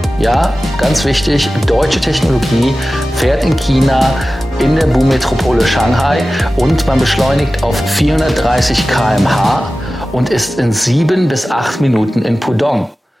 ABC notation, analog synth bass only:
X:1
M:4/4
L:1/16
Q:1/4=151
K:Cm
V:1 name="Analog synth bass" clef=bass
G,,,2 G,,, G,,,2 G,,, G,,,2 G,,,2 G,,, G,,,2 G,,, G,,2 | C,,2 C,, C,,2 C,, C,,2 C,,2 C,, C,,2 C,,2 C,, | B,,,2 B,,, B,,,2 B,,, B,,,2 B,,,2 B,,, B,,,2 B,,, F,,,2 | F,,,2 F,,, F,,,2 F,,, F,,,2 F,,,2 F,,, F,,,2 F,, F,,2 |
G,,,2 G,,, G,,,2 G,,, G,,,2 G,,,2 G,,, G,,,2 G,,, G,,2 | C,,2 C,, C,,2 C,, C,,2 C,,2 C,, C,,2 C,,2 C,, | z16 | z16 |]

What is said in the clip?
ja, ganz wichtig, deutsche Technologie fährt in China in der Boommetropole Shanghai und man beschleunigt auf 430 kmh und ist in sieben bis acht Minuten in Pudong.